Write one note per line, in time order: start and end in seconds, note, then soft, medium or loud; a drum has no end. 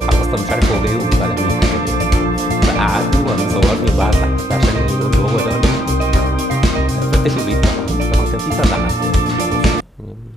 0.00 0.27 A#1 medium
0.00 0.76 F3 medium
0.00 0.76 A#3 medium
0.00 0.76 D4 medium
0.00 0.11 F4 medium
0.00 0.76 A4 medium
0.00 0.11 A4 medium
0.00 7.60 C5 medium
0.00 0.12 D5 medium
0.00 3.83 F5 medium
0.00 0.10 A5 medium
0.00 3.85 A5 medium
0.00 3.88 D6 medium
0.11 0.31 F4 medium
0.11 0.24 A4 medium
0.11 0.23 D5 medium
0.11 kick loud
0.11 closed hi-hat medium
0.24 muted clean electric guitar stroke medium
0.37 muted clean electric guitar stroke soft
0.37 closed hi-hat medium
0.49 0.60 A#2 loud
0.49 0.60 F4 soft
0.49 0.61 A4 medium
0.49 0.62 F5 medium
0.49 closed hi-hat soft
0.61 muted clean electric guitar stroke soft
0.61 kick loud
0.61 snare loud
0.73 0.85 A#1 medium
0.73 0.86 F4 medium
0.73 0.87 A4 medium
0.73 0.87 D5 medium
0.73 closed hi-hat soft
0.87 1.08 A#2 medium
0.87 muted clean electric guitar stroke soft
0.87 closed hi-hat medium
0.99 1.44 F3 loud
0.99 1.44 A#3 medium
0.99 1.44 D4 medium
0.99 1.45 A4 loud
0.99 muted clean electric guitar stroke soft
0.99 closed hi-hat soft
1.11 1.32 A#2 medium
1.11 muted clean electric guitar stroke soft
1.11 kick loud
1.11 closed hi-hat medium
1.23 muted clean electric guitar stroke soft
1.23 closed hi-hat soft
1.37 1.50 F4 medium
1.37 1.49 A4 medium
1.37 1.48 D5 medium
1.37 closed hi-hat medium
1.49 1.60 A#2 medium
1.49 1.72 F3 medium
1.49 1.72 A#3 medium
1.49 1.72 D4 medium
1.49 1.61 F4 soft
1.49 1.72 A4 medium
1.49 1.62 A4 medium
1.49 1.63 D5 medium
1.49 closed hi-hat soft
1.62 1.72 A#2 medium
1.62 1.81 F4 medium
1.62 1.75 A4 medium
1.62 1.74 D5 loud
1.62 kick loud
1.62 snare loud
1.73 2.08 F3 medium
1.73 2.08 A#3 medium
1.73 2.08 D4 medium
1.73 2.08 A4 loud
1.73 muted clean electric guitar stroke soft
1.87 1.98 A#1 medium
1.87 muted clean electric guitar stroke soft
1.87 closed hi-hat medium
2.00 2.10 A1 medium
2.00 2.11 F4 medium
2.00 2.12 A4 medium
2.00 2.13 D5 medium
2.00 closed hi-hat medium
2.11 2.33 A#1 medium
2.11 2.90 F3 loud
2.11 2.90 A#3 medium
2.11 2.90 D4 medium
2.11 2.32 F4 medium
2.11 2.91 A4 loud
2.11 2.25 A4 medium
2.11 2.24 D5 medium
2.11 kick loud
2.11 closed hi-hat medium
2.25 muted clean electric guitar stroke medium
2.38 muted clean electric guitar stroke soft
2.38 closed hi-hat medium
2.50 2.60 A#2 medium
2.50 2.62 F4 soft
2.50 2.63 A4 soft
2.50 2.64 F5 medium
2.50 closed hi-hat soft
2.62 muted clean electric guitar stroke soft
2.62 kick loud
2.62 snare loud
2.75 2.90 A#1 medium
2.75 2.86 F4 medium
2.75 2.87 A4 medium
2.75 2.87 D5 medium
2.87 3.08 A#2 medium
2.87 3.11 A5 medium
2.87 muted clean electric guitar stroke soft
2.87 open hi-hat medium
2.99 3.44 F3 medium
2.99 3.45 A#3 medium
2.99 3.45 D4 medium
2.99 3.45 A4 loud
2.99 muted clean electric guitar stroke soft
2.99 closed hi-hat soft
3.12 3.33 A#2 medium
3.12 3.36 F5 medium
3.12 muted clean electric guitar stroke soft
3.12 kick loud
3.12 closed hi-hat medium
3.26 muted clean electric guitar stroke soft
3.26 snare soft
3.38 3.51 F4 medium
3.38 3.51 A4 medium
3.38 3.49 D5 medium
3.38 3.61 D#5 medium
3.38 closed hi-hat medium
3.49 3.71 A#2 medium
3.49 3.72 F3 medium
3.49 3.72 A#3 medium
3.49 3.72 D4 medium
3.49 3.62 F4 soft
3.49 3.72 A4 medium
3.49 3.63 A4 medium
3.49 3.64 D5 medium
3.49 closed hi-hat soft
3.62 3.82 F4 medium
3.62 3.76 A4 medium
3.62 3.74 D5 medium
3.62 3.75 D5 medium
3.62 kick loud
3.62 snare loud
3.73 4.08 F3 medium
3.73 4.08 A#3 medium
3.73 4.08 D4 medium
3.73 4.08 A4 medium
3.73 4.09 C5 medium
3.73 muted clean electric guitar stroke soft
3.73 closed hi-hat soft
3.87 4.08 C2 medium
3.87 muted clean electric guitar stroke soft
3.87 kick loud
3.87 open hi-hat medium
4.01 4.12 F4 soft
4.01 4.13 A4 medium
4.01 4.14 D5 medium
4.01 closed hi-hat soft
4.11 4.33 C2 medium
4.11 4.90 G3 medium
4.11 4.90 C4 medium
4.11 4.91 D#4 medium
4.11 4.32 G4 medium
4.11 4.91 A#4 loud
4.11 4.26 A#4 medium
4.11 4.25 D#5 medium
4.11 7.85 G5 medium
4.11 7.85 C6 medium
4.11 7.85 D#6 medium
4.11 kick loud
4.11 closed hi-hat medium
4.26 muted clean electric guitar stroke soft
4.38 muted clean electric guitar stroke soft
4.38 closed hi-hat medium
4.51 4.61 C3 loud
4.51 4.62 G4 soft
4.51 4.63 A#4 soft
4.51 4.64 F5 medium
4.51 closed hi-hat medium
4.63 kick loud
4.63 snare loud
4.75 4.86 C2 medium
4.75 4.86 G4 medium
4.75 4.87 A#4 medium
4.75 4.88 D#5 medium
4.88 5.08 C3 loud
4.88 muted clean electric guitar stroke soft
4.88 closed hi-hat medium
4.99 5.44 G3 medium
4.99 5.45 C4 medium
4.99 5.45 D#4 medium
4.99 5.45 A#4 loud
4.99 muted clean electric guitar stroke soft
4.99 closed hi-hat soft
5.12 5.34 C3 medium
5.12 muted clean electric guitar stroke soft
5.12 kick loud
5.12 closed hi-hat medium
5.26 muted clean electric guitar stroke soft
5.26 snare soft
5.38 5.51 G4 medium
5.38 5.50 A#4 medium
5.38 5.49 D#5 medium
5.38 closed hi-hat medium
5.50 5.61 A#2 medium
5.50 5.73 G3 medium
5.50 5.73 C4 medium
5.50 5.73 D#4 medium
5.50 5.62 G4 soft
5.50 5.73 A#4 medium
5.50 5.63 A#4 medium
5.50 5.64 D#5 medium
5.50 closed hi-hat soft
5.63 5.74 C3 loud
5.63 5.83 G4 medium
5.63 5.76 A#4 loud
5.63 5.74 D#5 loud
5.63 kick loud
5.63 snare loud
5.75 6.09 G3 medium
5.75 6.09 C4 medium
5.75 6.10 D#4 medium
5.75 6.10 A#4 medium
5.75 muted clean electric guitar stroke soft
5.88 6.01 C2 medium
5.88 muted clean electric guitar stroke soft
5.88 closed hi-hat medium
6.00 6.11 B1 medium
6.00 6.12 G4 medium
6.00 6.12 A#4 medium
6.00 6.14 D#5 medium
6.00 closed hi-hat soft
6.13 6.34 C2 loud
6.13 6.92 G3 loud
6.13 6.92 C4 medium
6.13 6.92 D#4 medium
6.13 6.32 G4 medium
6.13 6.26 A#4 medium
6.13 6.92 A#4 loud
6.13 6.25 D#5 medium
6.13 kick medium
6.13 closed hi-hat medium
6.26 muted clean electric guitar stroke soft
6.26 closed hi-hat soft
6.38 muted clean electric guitar stroke soft
6.38 closed hi-hat medium
6.50 6.61 C3 loud
6.50 6.62 G4 medium
6.50 6.62 A#4 medium
6.50 6.64 F5 medium
6.50 closed hi-hat medium
6.63 muted clean electric guitar stroke soft
6.63 kick loud
6.63 snare loud
6.75 6.87 C2 loud
6.75 6.86 G4 medium
6.75 6.87 A#4 medium
6.75 6.88 D#5 medium
6.88 7.09 C3 medium
6.88 muted clean electric guitar stroke soft
6.88 closed hi-hat medium
7.00 7.45 G3 medium
7.00 7.46 C4 medium
7.00 7.46 D#4 medium
7.00 7.46 A#4 loud
7.00 muted clean electric guitar stroke soft
7.00 closed hi-hat soft
7.13 7.34 C3 loud
7.13 muted clean electric guitar stroke soft
7.13 kick loud
7.13 closed hi-hat medium
7.25 muted clean electric guitar stroke soft
7.25 snare soft
7.37 7.50 G4 medium
7.37 7.50 A#4 medium
7.37 7.48 D#5 medium
7.37 closed hi-hat medium
7.50 7.61 C2 medium
7.50 7.73 G3 medium
7.50 7.74 C4 medium
7.50 7.74 D#4 medium
7.50 7.61 G4 soft
7.50 7.62 A#4 medium
7.50 7.74 A#4 loud
7.50 7.63 D#5 medium
7.50 closed hi-hat soft
7.62 7.82 G4 medium
7.62 7.75 A#4 loud
7.62 7.74 D#5 loud
7.62 kick loud
7.62 snare loud
7.75 7.88 G3 medium
7.75 7.88 C4 medium
7.75 7.89 D#4 medium
7.75 7.89 A#4 medium
7.75 muted clean electric guitar stroke soft
7.87 8.29 A#1 loud
7.87 8.78 F3 medium
7.87 8.78 A#3 medium
7.87 8.78 D4 medium
7.87 9.80 A4 medium
7.87 8.78 A4 medium
7.87 9.80 F5 medium
7.87 9.80 A5 medium
7.87 9.80 D6 medium
7.87 muted clean electric guitar stroke soft
7.87 closed hi-hat medium
8.00 8.11 F4 medium
8.00 8.12 A4 medium
8.00 8.13 D5 medium
8.00 closed hi-hat soft
8.12 8.32 F4 medium
8.12 8.26 A4 loud
8.12 8.25 D5 medium
8.12 kick medium
8.12 closed hi-hat medium
8.26 muted clean electric guitar stroke soft
8.26 closed hi-hat soft
8.39 muted clean electric guitar stroke soft
8.39 closed hi-hat medium
8.50 8.62 A#2 loud
8.50 8.62 F4 soft
8.50 8.63 A4 medium
8.50 8.64 F5 medium
8.50 closed hi-hat medium
8.63 muted clean electric guitar stroke soft
8.63 kick loud
8.63 snare loud
8.75 8.87 A#1 medium
8.75 8.87 F4 medium
8.75 8.88 A4 medium
8.75 8.88 D5 medium
8.88 9.10 A#2 medium
8.88 muted clean electric guitar stroke soft
8.88 closed hi-hat medium
9.00 9.45 F3 medium
9.00 9.46 A#3 medium
9.00 9.46 D4 medium
9.00 9.46 A4 medium
9.00 muted clean electric guitar stroke soft
9.00 closed hi-hat soft
9.13 9.35 A#2 medium
9.13 muted clean electric guitar stroke soft
9.13 kick loud
9.13 closed hi-hat medium
9.26 muted clean electric guitar stroke soft
9.26 snare soft
9.26 closed hi-hat soft
9.38 9.52 F4 medium
9.38 9.51 A4 medium
9.38 9.50 D5 medium
9.38 closed hi-hat medium
9.51 9.62 A#2 medium
9.51 9.74 F3 medium
9.51 9.74 A#3 medium
9.51 9.74 D4 medium
9.51 9.63 F4 medium
9.51 9.63 A4 medium
9.51 9.74 A4 medium
9.51 9.64 D5 medium
9.51 closed hi-hat soft
9.64 9.74 A#2 medium
9.64 9.80 F4 medium
9.64 9.76 A4 medium
9.64 9.75 D5 medium
9.64 kick loud
9.64 snare loud
9.76 9.80 F3 medium
9.76 9.80 A#3 medium
9.76 9.80 D4 medium
9.76 9.80 A4 loud
9.76 muted clean electric guitar stroke soft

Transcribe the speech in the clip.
حد أصلا مش عارف هو جاي يقبض على مين كمان. فقعدني وقام مصورني وبعت لحد عشان يقول له هو ده ولا مش هو. آه، فتشوا البيت طبعا. طبعا كان في فزع عند الأسرة.